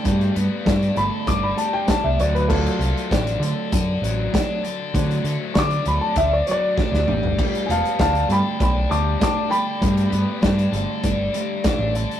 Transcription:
<<
  \new Staff \with { instrumentName = "Upright piano" } { \time 4/4 \key g \major \tempo 4 = 98 <d'' g''>8 r4 b''8 d'''16 b''16 a''16 g''16 a''16 e''16 d''16 b'16 | <f' a'>2 r2 | r4 <cis''' d'''>8 b''16 a''16 e''16 d''16 <cis'' d''>4 r8 | r8 <f'' aes'' a''>8 <f'' a''>8 <g'' b''>8 <g'' b''>8 <a'' d'''>8 <a'' d'''>8 <g'' b''>8~ |
<g'' b''>2~ <g'' b''>8 r4. | }
  \new Staff \with { instrumentName = "Overdriven electric guitar" } { \time 4/4 \key g \major <g d' a'>8 b8 d'8 a'8 d'8 g8 d'8 fis8 | fis8 a8 d'8 a'8 d'8 fis8 d'8 a'8 | fis8 a8 d'8 a'8 d'8 fis8 d'8 g8 | g8 b8 d'8 a'8 d'8 g8 d'8 a'8 |
g8 b8 d'8 a'8 d'8 g8 d'8 a'8 | }
  \new Staff \with { instrumentName = "Clean electric guitar" } { \clef bass \time 4/4 \key g \major <g a d'>8 <g a>8 <g a>8 <g a d'>8 <g a>8 <g a>8 <g a d'>8 <d fis a>8 | <d fis a>8 <d fis>8 <d fis>8 <d fis a>8 <d fis>8 <d fis>8 <d fis a>8 <d fis>8 | <d fis a>8 <d fis>8 <d fis>8 <d fis a>8 <d fis>8 <d fis>8 <d fis a>8 <g a d'>8 | <g a d'>8 <g a>8 <g a>8 <g a d'>8 <g a>8 <g a>8 <g a d'>8 <g a>8 |
<g a d'>8 <g a>8 <g a>8 <g a d'>8 <g a>8 <g a>8 <g a d'>8 <g a>8 | }
  \new Staff \with { instrumentName = "Picked electric bass" } { \clef bass \time 4/4 \key g \major g,8 g,16 r16 g,8 g,,16 r16 g,,8 r8. c,16 d,8~ | d,8 c,16 r16 a,,8 d16 r16 fis,8 a,,8 r4 | d8 d16 r16 d8 d,16 r16 d,8 r8. d,16 a,,16 g,,16 | r8 e,,16 r16 d,8 g,16 r16 b,,8 d,8 r4 |
g,8 g,16 r16 g,8 g,,16 r16 g,,8 r8. a,,8 r16 | }
  \new DrumStaff \with { instrumentName = "Drums" } \drummode { \time 4/4 <hh bd>16 hh16 hh8 <hh bd sn>16 hh16 hh8 <hh bd>8 hh8 <hh bd sn>8 hh16 hh16 | <cymc bd>16 hh16 hh16 hh16 <hh bd sn>16 hh16 hh8 <hh bd>8 hh8 <hh bd sn>8 hh8 | <hh bd>16 hh16 hh8 <hh bd sn>16 hh16 hh8 <hh bd>8 hh8 <bd sn>16 sn16 toml16 tomfh16 | <cymc bd>16 hh16 hh16 hh16 <hh bd sn>16 hh16 hh8 <hh bd>8 hh8 <hh bd sn>8 hh8 |
<hh bd>16 hh16 hh8 <hh bd sn>16 hh16 hh8 <hh bd>8 hh8 <hh bd sn>8 hh16 hh16 | }
>>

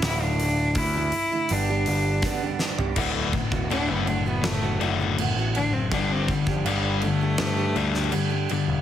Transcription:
<<
  \new Staff \with { instrumentName = "Cello" } { \time 4/4 \key d \major \tempo 4 = 82 e'16 d'8. e'4 d'4. r8 | r4 d'16 b16 d'16 b16 a8 r4 d'16 c'16 | d'16 c'16 g16 f16 g8 a2 r8 | }
  \new Staff \with { instrumentName = "Steel-string acoustic guitar" } { \time 4/4 \key d \major <d, a, d a e'>8 <a, d a e'>8. <d a e'>8 <d a e'>16 <g, d g b d' g'>16 <g b d' g'>16 <g b d' g'>8 <g, d g b d' g'>16 <g b d' g'>16 <g b d' g'>16 <g b d' g'>16 | <d, a, d a b fis'>8 <d a b fis'>16 <d a b fis'>16 <d, a, d a b fis'>8 <d a b fis'>16 <d a b fis'>8 <d a b fis'>16 <d a b fis'>16 <d a b fis'>16 <d, a, d a b fis'>16 <d a b fis'>16 <d a b fis'>8 | <g, d g d' g'>8 <d g d' g'>16 <g d' g'>16 <g, d g d' g'>8 <d g d' g'>16 <g d' g'>8 <g d' g'>16 <d g d' g'>16 <g d' g'>16 <g, d g d' g'>16 <g d' g'>16 <d g d' g'>8 | }
  \new Staff \with { instrumentName = "Overdriven electric guitar" } { \clef bass \time 4/4 \key d \major r1 | <d, a, d>8 <d, a,>8 <d, a, d>8 <d, a,>8 <d, a,>8 <d, a, d>8 <d, a,>8 <d, a,>8 | <g, d g>8 <g, d>8 <g, d g>8 <g, d>8 <g, d>8 <g, d g>8 <g, d>8 <g, d>8 | }
  \new Staff \with { instrumentName = "Picked electric bass" } { \clef bass \time 4/4 \key d \major d,,4 d,8 r8 g,,8 g,,8 r4 | d,,8 r16 d,,8 fis,,4~ fis,,16 fis,,8. a,,8 fis,,16 | g,,4 g,,4 g,8 d,8 r8. e,,16 | }
  \new DrumStaff \with { instrumentName = "Drums" } \drummode { \time 4/4 <hho sn>8 hho8 <hho bd>8 hho8 hho8 hho8 <hho bd sn>8 sn16 tomfh16 | <cymc bd>8 <cymc bd>16 bd16 cymc8 cymc8 <cymc sn>8 cymc8 cymc8 cymc8 | <cymc bd>8 <cymc bd>16 bd16 cymc8 cymc8 <cymc sn>8 cymc16 sn16 cymc8 cymc8 | }
>>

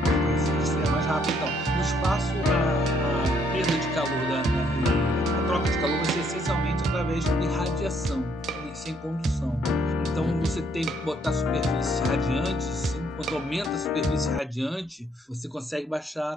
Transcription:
<<
  \new Staff \with { instrumentName = "String section" } { \time 6/8 \key c \minor \tempo 4. = 50 << { <d'' g''>2. | <ees' bes''>2. | g''2. | r2. |
r2. | r2. | } \\ { f'2. | f'2.~ | f'2. | r2. |
r2. | r2. | } >> }
  \new Staff \with { instrumentName = "Clean electric guitar" } { \time 6/8 \key c \minor <ees f'>8 g8 d'8 ees'16 f'16 d'8 f'8 | <c f'>8 bes8 ees'8 f'8 ees'8 f'8 | <ees f'>8 g8 c'16 d'16 f'8 d'8 f'8 | r2. |
r2. | r2. | }
  \new Staff \with { instrumentName = "Grand piano" } { \time 6/8 \key c \minor r2. | r2. | r2. | r2. |
r2 <bes ees'>16 <c' f'>16 <d' g'>16 <f' bes'>16~ | <f' bes'>16 r4. r16 <d' g'>16 <bes ees'>8 <g c'>16 | }
  \new Staff \with { instrumentName = "Grand piano" } { \time 6/8 \key c \minor <f g bes d'>2. | <f bes ees' d''>2. | <f g bes d'>2. | <f bes d' ees'>2. |
<f g bes d'>2. | <c f bes d'>2. | }
  \new Staff \with { instrumentName = "Fingered electric bass" } { \clef bass \time 6/8 \key c \minor ees,2 c,8 ces,8 | c,2 d,8 d,8 | ees,2 c,8 ces,8 | c,2 d,8 d,8 |
ees,2 c,8 ces,8 | c,2 d,8 d,8 | }
  \new DrumStaff \with { instrumentName = "Drums" } \drummode { \time 6/8 <hh bd>8 hh8 <hh bd>8 <hh sn>8 hh8 <hh bd>8 | <hh bd>8 hh8 <hh bd>8 <hh sn>8 hh8 <hh bd>8 | <hh bd>8 hh8 <hh bd>8 <hh sn>8 hh8 <hh bd>8 | <hh bd>8 hh8 <hh bd>8 <hh ss>8 hh8 <hh bd>8 |
hh8 hh8 <hh bd>8 <hh ss>8 hh8 <hh bd>8 | <hh bd>8 hh8 <hh bd>8 <hh ss>8 hh8 <hh bd>8 | }
>>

